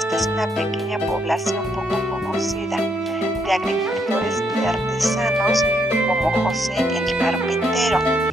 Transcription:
Already playing: cello A4
0.12 viola E3, violin E5 G5
0.56 viola E3, cello G4, violin E5 G5
1.00 viola E3, violin E5 G5
1.46 viola G3, cello F#4, violin E5
1.90 viola G3, violin E5
2.33 viola G3, cello E4, violin E5
2.78 viola G3, violin E5
3.21 viola G3, violin E5
3.44 cello F#4
3.65 viola G3, cello G4, violin E5
3.88 cello B4
4.07 viola A3, cello A4, violin E5
4.13 violin C5
4.54 viola A3, violin C5 E5
5.02 viola A3, violin C5 E5, cello D5
5.47 viola A3, violin C5 E5
5.90 viola A3, violin C5 E5, cello C5
6.33 viola A3, violin C5 E5
6.76 viola C4, cello B4, violin E5
7.19 viola C4, violin E5
7.43 cello G4
7.62 viola C4, cello A4, violin E5
8.05 viola C4, violin E5

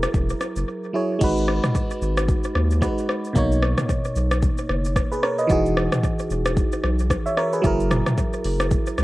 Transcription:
Already playing: fm electric piano F#3 E4 G#4 A#4
0.03 cross-stick, shaker
0.14 sub bass E1, kick, shaker
0.29 shaker
0.41 cross-stick, shaker
0.56 sub bass F#1, shaker
0.93 fm electric piano F#3 E4 G#4 C#5
1.19 sub bass G#1, fm electric piano G#3 D#4 F#4, kick, crash, shaker
1.24 fm electric piano B4
1.37 shaker
1.48 cross-stick
1.64 cross-stick, mid tom, shaker
1.75 kick, shaker
1.91 shaker
2.02 sub bass G#1, shaker
2.17 cross-stick, shaker
2.28 kick, shaker
2.44 shaker
2.55 sub bass D#2, cross-stick
2.71 shaker
2.81 fm electric piano G#3 D#4 F#4 B4, kick, cross-stick, shaker
2.98 shaker
3.09 cross-stick
3.24 shaker
3.33 sub bass B1, fm electric piano B2 A#3 D#4, kick, shaker
3.38 fm electric piano C#5
3.52 shaker
3.62 cross-stick
3.78 cross-stick, mid tom, shaker
3.89 kick, shaker
4.04 shaker
4.16 sub bass B1, shaker
4.31 cross-stick, shaker
4.42 kick, shaker
4.58 shaker
4.69 sub bass F#1, cross-stick
4.85 shaker
4.96 kick, cross-stick, shaker
5.12 fm electric piano G#4 B4, shaker
5.23 fm electric piano A#4 C#5, cross-stick
5.39 fm electric piano B4 D#5, shaker
5.47 sub bass E1, fm electric piano E3 D#4 F#4, kick, shaker
5.52 fm electric piano G#4
5.66 shaker
5.77 cross-stick
5.92 cross-stick, mid tom, shaker
6.03 kick, shaker
6.19 shaker
6.30 sub bass E1, shaker
6.46 cross-stick, shaker
6.57 kick, shaker
6.72 shaker
6.84 sub bass B1, cross-stick
6.99 shaker
7.10 kick, cross-stick, shaker
7.26 fm electric piano C#5 E5, shaker
7.37 fm electric piano A#4 C#5, cross-stick
7.53 fm electric piano G#4 B4, shaker
7.62 sub bass F#1, fm electric piano F#3 E4 G#4, kick, shaker
7.67 fm electric piano A#4
7.80 shaker
7.91 cross-stick, mid tom, shaker
8.06 cross-stick, mid tom, shaker
8.18 kick, shaker
8.33 shaker
8.44 sub bass F#1, open hi-hat
8.60 cross-stick, shaker
8.71 kick, shaker
8.86 shaker
8.98 sub bass C#2, cross-stick, shaker

